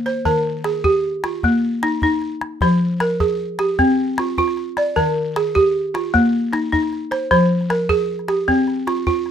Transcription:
0.06 balafon C5, calabash click
0.25 balafon D#3 A#4, calabash thump
0.64 balafon G#4, calabash click
0.84 balafon G4, calabash thump
1.24 balafon F4, calabash click
1.43 balafon A#3, calabash thump
1.83 balafon D#4, calabash click
2.02 balafon D#4, calabash thump
2.12 calabash click
2.22 calabash click
2.41 calabash click
2.61 balafon F3 C5, calabash thump
3.00 balafon A#4, calabash click
3.20 balafon G#4, calabash thump
3.59 balafon G4, calabash click
3.79 balafon C4, calabash thump
4.18 balafon F4, calabash click
4.38 balafon F4, calabash thump
4.48 calabash click
4.57 calabash click
4.77 balafon D5, calabash click
4.96 balafon D#3 A#4, calabash thump
5.36 balafon G#4, calabash click
5.55 balafon G4, calabash thump
5.94 balafon F4, calabash click
6.14 balafon A#3, calabash thump
6.53 balafon D#4, calabash click
6.72 balafon D#4, calabash thump
6.83 calabash click
6.93 calabash click
7.11 balafon C5, calabash click
7.31 balafon F3 C5, calabash thump
7.61 calabash click
7.70 balafon A#4, calabash click
7.89 balafon G#4, calabash thump
8.19 calabash click
8.28 balafon G4, calabash click
8.48 balafon C4, calabash thump
8.68 calabash click
8.87 balafon F4, calabash click
8.97 calabash click
9.07 balafon F4, calabash thump
9.26 calabash click

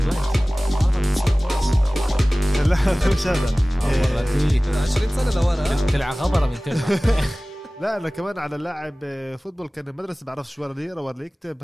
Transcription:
Already playing: ambient pad G4 D5 C6
0.01 closed hi-hat, shekere
0.11 wobble bass G1, snare, closed hi-hat, open hi-hat, ride
0.23 snare, closed hi-hat, shekere
0.34 kick, snare, closed hi-hat, ride, shekere
0.47 wobble bass G1, closed hi-hat, shekere
0.57 closed hi-hat, open hi-hat, ride
0.70 shekere
0.81 fm bass G1, kick, closed hi-hat, ride, shekere
0.93 closed hi-hat, shekere
1.03 closed hi-hat, open hi-hat, ride
1.16 wobble bass G1, closed hi-hat, shekere
1.27 kick, snare, closed hi-hat, ride, shekere
1.39 snare, closed hi-hat, shekere
1.50 synth bell A#5, snare, closed hi-hat, open hi-hat, ride
1.62 fm bass G1, synth bell A#5, snare, closed hi-hat, shekere
1.72 wobble bass G1, kick, snare, closed hi-hat, ride, shekere
1.85 snare, closed hi-hat, shekere
1.96 snare, closed hi-hat, open hi-hat, ride
2.08 wobble bass G1, snare, closed hi-hat, shekere
2.18 fm bass G1, kick, snare, closed hi-hat, ride, shekere
2.31 snare, closed hi-hat, shekere
2.42 snare, closed hi-hat, open hi-hat, ride
2.48 snare, closed hi-hat
2.54 snare, closed hi-hat, shekere
2.60 snare, closed hi-hat
2.65 fm bass G1, ambient pad G4, kick, closed hi-hat, impact, shekere
2.78 shekere
2.88 closed hi-hat, open hi-hat
3.01 fm bass G1, horn section G4 A4 A#4 D5, ambient pad D5 A5, closed hi-hat, shekere
3.11 kick, snare, closed hi-hat, shekere
3.24 shekere
3.34 horn section G4 A4 A#4 D5, snare, closed hi-hat, open hi-hat
3.47 fm bass F1, closed hi-hat, shekere
3.58 kick, closed hi-hat, shekere
3.70 shekere
3.80 fm bass G1, horn section G4 A4 A#4 D5, snare, closed hi-hat, open hi-hat
3.93 snare, closed hi-hat, shekere
4.04 kick, snare, closed hi-hat, shekere
4.16 fm bass G1, snare, closed hi-hat, shekere
4.27 open hi-hat
4.39 closed hi-hat, shekere
4.49 fm bass G1, kick, closed hi-hat, shekere
4.63 shekere
4.73 open hi-hat
4.85 fm bass G1, closed hi-hat, shekere
4.96 kick, snare, closed hi-hat, shekere
5.09 shekere
5.19 open hi-hat
5.31 fm bass G1, closed hi-hat, shekere
5.42 kick, closed hi-hat, shekere
5.54 shekere
5.65 fm bass G1, snare, open hi-hat
5.77 closed hi-hat, shekere
5.88 kick, snare, closed hi-hat, shekere
6.01 shekere
6.11 open hi-hat
6.24 fm bass A#1, closed hi-hat, shekere
6.34 fm bass G1, horn section G4 A4 A#4 D5, ambient pad G4, kick, snare
6.42 ambient pad D5
6.49 ambient pad A5
7.04 fm bass G1, horn section G4 A4 A#4 D5, kick, crash

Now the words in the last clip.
Blind Side أنا بعرفها بتسوق باص و... لا مش هذا. آه إيه. ورتيه 20 سنة لورا. طلع غبرة من تبع لا أنا كمان على لاعب آه، football كان المدرسة بعرفش ولا يقرا ولا يكتب.